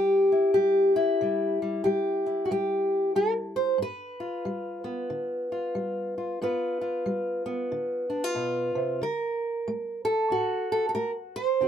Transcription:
0.00 0.49 G3 medium
0.00 0.30 E4 soft
0.00 0.54 G4 medium
0.32 0.95 E4 soft
0.54 1.15 G3 medium
0.54 1.59 G4 medium
0.96 2.25 E4 medium
1.21 1.80 C3 medium
1.21 1.62 G3 soft
1.62 1.85 G3 soft
1.84 2.45 G3 medium
1.84 2.49 G4 medium
2.26 3.77 E4 soft
2.45 2.50 F#4 medium
2.51 3.10 G3 medium
2.51 3.15 G4 medium
3.15 3.75 G3 medium
3.15 3.32 A#4 loud
3.56 3.80 C5 medium
3.78 4.39 G2 medium
3.82 6.42 B4 loud
4.20 5.50 F4 soft
4.45 5.05 G3 medium
4.84 6.40 B3 medium
5.10 5.70 D3 medium
5.52 6.16 F4 soft
5.75 6.35 G3 medium
6.18 6.38 F4 soft
6.42 7.01 G2 medium
6.42 7.45 B3 medium
6.42 6.80 F4 medium
6.42 9.00 B4 medium
6.81 8.09 F4 medium
7.06 7.66 G3 medium
7.46 9.01 B3 medium
7.72 8.31 D3 medium
8.10 8.24 D4 medium
8.24 9.01 F4 medium
8.35 8.75 B2 medium
8.75 9.01 C3 medium
9.01 9.62 D3 medium
9.01 10.04 A#4 loud
9.68 10.27 A3 medium
10.05 10.71 A4 medium
10.30 10.91 A2 medium
10.30 11.37 F#4 medium
10.72 10.88 A4 loud
10.89 10.94 A4 medium
10.95 11.56 A3 medium
10.95 11.11 A#4 medium
11.36 11.67 C5 loud
11.61 11.67 D3 medium
11.61 11.67 C4 soft
11.61 11.67 F#4 soft

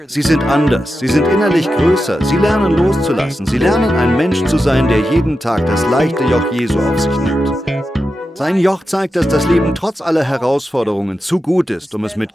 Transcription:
0.24 0.48 B1 medium
0.24 0.70 D4 medium
0.24 0.70 E4 medium
0.24 0.70 A4 medium
0.24 0.70 C#5 medium
0.67 0.79 B1 medium
1.08 1.33 E2 medium
1.08 1.53 D4 medium
1.08 1.53 F#4 medium
1.08 1.53 G#4 medium
1.08 1.53 B4 loud
1.37 muted slap bass stroke soft
1.51 1.63 E3 medium
1.64 1.99 D4 medium
1.64 1.99 F#4 medium
1.64 1.99 G#4 medium
1.64 1.99 B4 loud
1.79 1.91 E2 medium
2.19 2.44 C#2 medium
2.19 3.10 C#4 medium
2.19 3.10 E4 medium
2.19 3.10 G#4 medium
2.19 3.10 B4 medium
2.49 2.73 C#2 loud
2.77 3.01 C#2 medium
3.05 muted slap bass stroke soft
3.19 3.31 C#3 medium
3.47 3.59 C#2 medium
3.60 3.84 D2 loud
3.60 3.83 E4 medium
3.60 3.83 F#4 medium
3.60 3.83 A4 medium
3.60 3.83 B4 loud
3.87 4.13 E2 medium
3.87 4.15 E4 medium
3.87 4.16 F#4 medium
3.87 4.15 A4 medium
3.87 4.17 B4 loud
4.16 4.30 E4 medium
4.16 4.30 A4 medium
4.30 4.43 F#2 medium
4.30 4.44 F#4 medium
4.30 4.44 B4 medium
4.44 4.57 A1 medium
4.44 4.58 A4 medium
4.44 4.58 D5 medium
4.58 4.71 A#1 medium
4.58 4.85 B4 medium
4.58 4.85 E5 medium
4.72 4.97 B1 medium
4.72 5.18 D4 medium
4.72 5.18 E4 medium
4.72 5.18 A4 medium
4.72 5.18 C#5 medium
5.15 5.27 B1 medium
5.56 5.81 E2 medium
5.56 6.01 D4 medium
5.56 6.02 F#4 medium
5.56 6.02 G#4 medium
5.56 6.02 B4 loud
5.86 muted slap bass stroke soft
5.99 6.11 E3 medium
6.12 6.47 D4 medium
6.12 6.47 F#4 medium
6.12 6.47 G#4 medium
6.12 6.47 B4 loud
6.27 6.39 E2 medium
6.69 6.93 C#2 medium
6.69 7.59 C#4 medium
6.69 7.59 E4 medium
6.69 7.54 G#4 medium
6.69 7.54 B4 loud
6.97 7.21 C#2 loud
7.25 7.49 C#2 medium
7.53 muted slap bass stroke soft
7.67 7.79 C#3 medium
7.67 7.81 B4 medium
7.67 7.81 E5 medium
7.81 7.95 G#4 medium
7.81 7.95 C#5 medium
7.95 8.07 C#2 medium
7.95 8.23 F#4 medium
7.95 8.22 B4 medium
9.21 9.45 B1 loud
9.21 9.67 D4 medium
9.21 9.67 E4 medium
9.21 9.67 A4 medium
9.21 9.67 C#5 medium
9.50 9.73 B1 loud

